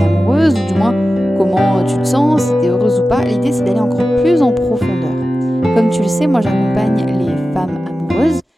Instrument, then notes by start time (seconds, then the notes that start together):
nylon-string guitar
Already playing: G2 G3 C4 F4
0.34 A#3
0.55 C4
0.75 G3 E4
1.16 C4
1.56 B2 B3 D4 G4
1.98 D4
2.37 B3 B4
3.18 B2 G4
3.59 D4
3.98 B3 B4
4.40 F4
4.81 C3 F4
5.22 C4
5.62 F3 A4
6.44 C3 G3 C4 E4 G4
6.87 E4
7.27 D3
7.68 E3
8.09 F2 F4